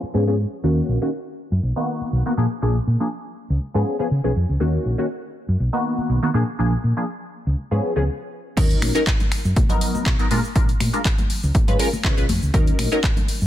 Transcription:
0.03 muted fingered electric bass stroke
0.14 fingered electric bass G#2, analog polysynth F3 B3 C#4 G#4
0.27 analog polysynth F3 B3 C#4 G#4
0.63 fingered electric bass D#2, analog polysynth D#3 A#3 C#4 F#4
0.89 fingered electric bass A#1
1.01 analog polysynth D#3 A#3 C#4 F#4
1.52 fingered electric bass F#2
1.63 fingered electric bass B1
1.76 analog polysynth D#3 A#3 B3 F#4
2.01 muted fingered electric bass stroke
2.13 fingered electric bass B1
2.26 analog polysynth D#3 A#3 B3 F#4
2.37 fingered electric bass A#2, analog polysynth F3 A#3 D4 G#4
2.62 fingered electric bass A#1, analog polysynth F3 A#3 D4 G#4
2.87 fingered electric bass A#2
3.00 analog polysynth F3 A#3 D4 G#4
3.50 fingered electric bass C#2
3.74 fingered electric bass G#2, analog polysynth F3 B3 C#4 G#4
3.99 analog polysynth F3 B3 C#4 G#4, muted fingered electric bass stroke
4.11 fingered electric bass C#3
4.24 fingered electric bass B1, analog polysynth F3 B3 C#4 G#4
4.36 fingered electric bass F2
4.49 fingered electric bass C#2
4.60 fingered electric bass D#2, analog polysynth D#3 A#3 C#4 F#4
4.86 fingered electric bass A#1
4.98 analog polysynth D#3 A#3 C#4 F#4
5.48 fingered electric bass F#2
5.60 fingered electric bass B1
5.73 analog polysynth D#3 A#3 B3 F#4
5.98 muted fingered electric bass stroke
6.09 fingered electric bass B1
6.22 analog polysynth D#3 A#3 B3 F#4
6.34 fingered electric bass A#2, analog polysynth F3 A#3 D4 G#4
6.59 fingered electric bass A#1, analog polysynth F3 A#3 D4 G#4
6.84 fingered electric bass A#2
6.97 analog polysynth F3 A#3 D4 G#4
7.47 fingered electric bass C#2
7.71 fingered electric bass G#2, analog polysynth F3 B3 C#4 G#4
7.96 fingered electric bass C#2, analog polysynth F3 B3 C#4 G#4
8.57 fingered electric bass D#2, analog polysynth F#3 C#4 D#4 A#4, kick, closed hi-hat, crash, shaker
8.70 closed hi-hat, shaker
8.82 fingered electric bass A#1, finger snap, open hi-hat, high conga
8.95 analog polysynth F#3 C#4 D#4 A#4, closed hi-hat, shaker
9.07 kick, clap, closed hi-hat, shaker
9.20 closed hi-hat, high conga, low conga, shaker
9.32 finger snap, open hi-hat
9.45 fingered electric bass F#2, shaker
9.56 fingered electric bass B1, kick, closed hi-hat, high conga, shaker
9.69 analog polysynth F#3 B3 D#4 A#4, closed hi-hat, low conga, shaker
9.81 open hi-hat
9.95 muted fingered electric bass stroke, high conga, shaker
10.06 fingered electric bass B1, kick, clap, closed hi-hat, shaker
10.19 analog polysynth F#3 B3 D#4 A#4, closed hi-hat, shaker
10.31 fingered electric bass A#2, analog polysynth G#3 D4 F4 A#4, open hi-hat, high conga
10.44 shaker
10.55 fingered electric bass A#1, analog polysynth G#3 D4 F4 A#4, kick, closed hi-hat, shaker
10.69 closed hi-hat, shaker
10.80 fingered electric bass A#2, finger snap, open hi-hat, high conga
10.93 analog polysynth G#3 D4 F4 A#4, closed hi-hat, shaker
11.05 kick, clap, closed hi-hat, shaker
11.18 closed hi-hat, high conga, low conga, shaker
11.30 open hi-hat
11.43 fingered electric bass C#2, shaker
11.54 kick, closed hi-hat, high conga, shaker
11.68 fingered electric bass G#2, analog polysynth G#3 C#4 F4 B4, closed hi-hat, low conga, shaker
11.79 analog polysynth G#3 C#4 F4 A#4, open hi-hat
11.93 muted fingered electric bass stroke, high conga, shaker
12.04 fingered electric bass C#3, analog polysynth G#3 C#4 F4 B4, kick, clap, closed hi-hat, shaker
12.17 fingered electric bass B1, analog polysynth G#3 C#4 F4 B4, closed hi-hat, shaker
12.29 fingered electric bass F2, open hi-hat, high conga
12.42 fingered electric bass C#2, shaker
12.54 fingered electric bass D#2, analog polysynth F#3 C#4 D#4 A#4, kick, closed hi-hat, shaker
12.66 closed hi-hat, shaker
12.79 fingered electric bass A#1, finger snap, open hi-hat, high conga
12.92 analog polysynth F#3 C#4 D#4 A#4, closed hi-hat, shaker
13.03 kick, clap, closed hi-hat, shaker
13.16 closed hi-hat, high conga, low conga, shaker
13.28 open hi-hat
13.41 fingered electric bass F#2, shaker

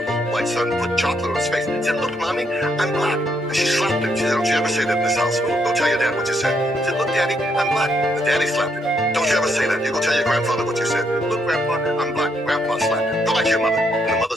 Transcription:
Already playing: pan flute D5
0.07 nylon-string guitar A#2, charango A#4 D5 F5
0.25 pan flute C5
0.39 nylon-string guitar A#3 D4 F4, charango A#4 D5 F5
0.55 pan flute A#4, charango D5 F5
0.70 nylon-string guitar F2, charango A#4 D5 F5
0.88 pan flute A#4
1.02 nylon-string guitar A#3 D4 F4, charango A#4 D5 F5, pan flute C5
1.18 charango D5 F5
1.34 nylon-string guitar D3, charango A4 D5 F5, pan flute D5
1.52 pan flute D5
1.66 nylon-string guitar A3 D4 F4, charango A4 D5 F5, pan flute C5
1.82 pan flute D5, charango D5 F5
1.97 nylon-string guitar A2, charango A4 D5 F5
2.26 nylon-string guitar A3, charango A4 D5, quena D5, pan flute F5
2.30 nylon-string guitar D4 F4, quena A4, pan flute D5, charango F5
2.45 quena A4, charango D5 F5, pan flute D5
2.62 nylon-string guitar D3, charango A4 D5 F5
2.77 quena G4, pan flute C5
2.93 nylon-string guitar F4, charango A4 D5 F5
3.09 quena F4, pan flute A4, charango D5 F5
3.26 nylon-string guitar D4, charango A4 D5 F5
3.41 quena F4, pan flute A4
3.57 nylon-string guitar F4, quena G4, charango A4 D5 F5, pan flute C5
3.73 charango D5 F5
3.89 nylon-string guitar A2, charango A4 D5 F5, quena A4, pan flute D5
4.00 quena A#4, pan flute D5
4.05 quena G4, pan flute C5
4.20 nylon-string guitar F4, charango A4 D5 F5, quena A4, pan flute D5
4.36 quena C5, charango D5 F5, pan flute F5
4.52 nylon-string guitar D4, charango A4 D5 F5
4.84 nylon-string guitar F4, charango A4 D5 F5, quena C5, pan flute F5
5.00 charango D5 F5
5.16 nylon-string guitar A#2, quena A#4, charango A#4 D5 F5, pan flute D5
5.31 quena A#4, pan flute D5
5.48 nylon-string guitar F4, charango A#4 D5 F5, quena C5, pan flute F5
5.64 charango D5 F5
5.80 nylon-string guitar D4, quena A#4, charango A#4 D5 F5, pan flute D5
5.96 quena A4, pan flute C5
6.11 nylon-string guitar F4, quena G4, charango A#4 D5 F5, pan flute A#4
6.27 charango D5 F5
6.43 nylon-string guitar C3, charango E4 G4 C5 E5 G5, quena G4, pan flute D5
6.59 quena G4, pan flute C5
6.75 charango E4 C5 E5 G5, quena G4, nylon-string guitar G4, pan flute C5
6.91 charango E4 C5 G5, quena A4, pan flute D5
7.07 nylon-string guitar E4, charango E4 G4 C5 E5 G5, quena G4, pan flute C5
7.38 charango E4 C5 E5 G5, nylon-string guitar G4, quena D5, pan flute G5
7.54 charango E4 C5 G5, quena D5, pan flute G5
7.71 nylon-string guitar D3, charango A4 D5 F5
7.86 quena C5, pan flute F5
8.02 charango A4 D5 F5, nylon-string guitar A4
8.18 quena A4, charango D5 F5, pan flute D5
8.34 nylon-string guitar F4, charango A4 D5 F5
8.50 quena A4, pan flute D5
8.65 charango A4 D5 F5, nylon-string guitar A4
8.81 quena D5, charango D5 F5, pan flute F5
8.86 quena C5
8.97 nylon-string guitar A2, charango A4 D5 F5
9.14 quena A4, pan flute D5
9.30 charango A4 D5 F5, nylon-string guitar A4
9.45 quena G4, pan flute C5, charango D5 F5
9.53 quena A#4, pan flute D5
9.60 nylon-string guitar F4, quena G4, charango A4 D5 F5, pan flute C5
9.78 quena G4, pan flute C5
9.93 charango A4 D5 F5, quena A4, nylon-string guitar A4, pan flute D5
10.09 quena A#4, pan flute D5, charango D5 F5
10.25 nylon-string guitar A#2, charango A#4 D5 F5
10.41 quena A4 A#4, pan flute C5
10.57 nylon-string guitar F4, charango A#4 D5 F5
10.65 quena A4, pan flute C5
10.73 quena G4, pan flute A#4, charango D5 F5
10.90 nylon-string guitar D4, charango A#4 D5 F5
11.05 quena G4, pan flute A#4
11.21 nylon-string guitar F4, charango A#4 D5 F5, quena A#4, pan flute C5
11.25 quena A4
11.36 charango D5 F5
11.53 nylon-string guitar D3, charango A4 D5 F5, quena A4 A#4, pan flute D5
11.85 nylon-string guitar F4, charango A4 D5 F5
12.01 charango D5 F5
12.17 nylon-string guitar D4, pan flute A4, charango A4 D5 F5
12.33 pan flute C5
12.48 nylon-string guitar F4, charango A4 D5 F5, pan flute D5
12.64 charango D5 F5
12.80 nylon-string guitar A2, charango E4 A4 C#5 E5 A5, pan flute C#5
12.98 pan flute C#5
13.12 nylon-string guitar E3, charango E4 A4 E5 A5
13.28 charango E4 A4 A5, pan flute C5
13.44 nylon-string guitar E4, charango E4 A4 C#5 E5 A5, pan flute C#5
13.61 pan flute E5
13.77 nylon-string guitar E3, charango E4 A4 E5 A5
13.92 charango E4 A4 A5, pan flute C#5
14.08 nylon-string guitar E2, charango E4 A4 C#5 E5 A5

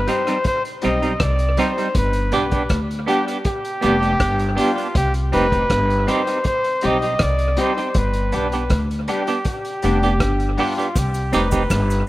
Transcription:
Already playing: flugelhorn B4
0.07 grand piano G3 C4 D#4 G4, clean electric guitar G3 C4 D#4, flugelhorn C5, closed hi-hat
0.27 clean electric guitar G3 C4 D#4, grand piano D#4 G4, cross-stick, closed hi-hat
0.44 flugelhorn C5, kick, closed hi-hat
0.65 closed hi-hat
0.82 upright bass B1, grand piano G3 C4 D#4 G4, clean electric guitar G3 C4 D#4, flugelhorn D#5, closed hi-hat
1.02 clean electric guitar G3 C4 D#4, closed hi-hat
1.20 upright bass C2, flugelhorn D5, kick, cross-stick, closed hi-hat
1.39 closed hi-hat
1.57 grand piano G3 C4 D#4 G4, clean electric guitar G3 C4 D#4, flugelhorn C5, closed hi-hat
1.78 clean electric guitar G3 C4 D#4, closed hi-hat
1.95 upright bass G1, flugelhorn B4, kick, closed hi-hat
2.13 closed hi-hat
2.32 upright bass B1, grand piano G3 B3 D4 G4, clean electric guitar B3 D4 G4, flugelhorn B4, closed hi-hat
2.51 clean electric guitar B3 D4 G4, kick, closed hi-hat
2.69 upright bass D2, kick, cross-stick, closed hi-hat
2.91 closed hi-hat
3.06 grand piano G3 B3 D4 G4, clean electric guitar B3 D4 G4, flugelhorn G4, closed hi-hat
3.27 clean electric guitar B3 D4 G4, grand piano D4 G4, closed hi-hat
3.45 flugelhorn G4, kick, closed hi-hat
3.65 closed hi-hat
3.81 upright bass F1, grand piano G3 B3 D4 G4, clean electric guitar B3 D4 G4, closed hi-hat
4.00 clean electric guitar B3 D4 G4, closed hi-hat
4.20 upright bass G1, kick, cross-stick, closed hi-hat
4.39 closed hi-hat
4.55 grand piano G3 B3 D4 G4, clean electric guitar B3 D4 G4, closed hi-hat
4.60 flugelhorn F4
4.76 clean electric guitar B3 D4 G4, closed hi-hat
4.95 upright bass C2, flugelhorn G4, kick, closed hi-hat
5.14 closed hi-hat
5.32 upright bass F1, grand piano G3 C4 D#4 G4, clean electric guitar C4 D#4 G4, flugelhorn B4, closed hi-hat
5.52 clean electric guitar C4 D#4 G4, kick, closed hi-hat
5.70 upright bass G1, kick, cross-stick, closed hi-hat
5.90 closed hi-hat
6.07 grand piano G3 C4 D#4 G4, clean electric guitar C4 D#4 G4, flugelhorn C5, cross-stick, closed hi-hat
6.27 clean electric guitar C4 D#4 G4, grand piano D#4 G4, closed hi-hat
6.44 flugelhorn C5, kick, closed hi-hat
6.64 closed hi-hat
6.81 upright bass B1, grand piano G3 C4 D#4 G4, clean electric guitar C4 D#4 G4, closed hi-hat
6.86 flugelhorn D#5
7.02 clean electric guitar C4 D#4 G4, closed hi-hat
7.19 upright bass C2, flugelhorn D5, kick, cross-stick, closed hi-hat
7.39 closed hi-hat
7.57 grand piano G3 C4 D#4 G4, clean electric guitar C4 D#4 G4, flugelhorn C5, closed hi-hat
7.78 clean electric guitar C4 D#4 G4, closed hi-hat
7.94 upright bass G1, flugelhorn B4, kick, closed hi-hat
8.13 closed hi-hat
8.32 upright bass B1, grand piano G3 B3 D4 G4, clean electric guitar B3 D4 G4, closed hi-hat
8.37 flugelhorn B4
8.52 clean electric guitar B3 D4 G4, closed hi-hat
8.70 upright bass D2, kick, cross-stick, closed hi-hat
8.91 closed hi-hat
9.08 grand piano G3 B3 D4 G4, clean electric guitar B3 D4 G4, flugelhorn G4, closed hi-hat
9.27 clean electric guitar B3 D4 G4, grand piano D4 G4, closed hi-hat
9.44 flugelhorn G4, kick, closed hi-hat
9.65 closed hi-hat
9.82 upright bass F1, grand piano G3 B3 D4 G4, clean electric guitar B3 D4 G4, closed hi-hat
10.03 clean electric guitar B3 D4 G4, closed hi-hat
10.20 upright bass G1, kick, cross-stick, closed hi-hat
10.40 closed hi-hat
10.53 flugelhorn G4
10.57 grand piano G3 B3 D4 G4, clean electric guitar B3 D4 G4, open hi-hat
10.61 flugelhorn F4
10.78 clean electric guitar B3 D4 G4, closed hi-hat
10.96 upright bass C2, flugelhorn G4, kick, closed hi-hat, cabasa
11.14 closed hi-hat, cabasa
11.32 upright bass F1, grand piano G3 C4 D#4 G4, clean electric guitar C4 D#4 G4, flugelhorn B4, closed hi-hat, cabasa
11.51 clean electric guitar C4 D#4 G4, kick, closed hi-hat, cabasa
11.70 upright bass G1, kick, cross-stick, closed hi-hat, cabasa
11.90 closed hi-hat, cabasa

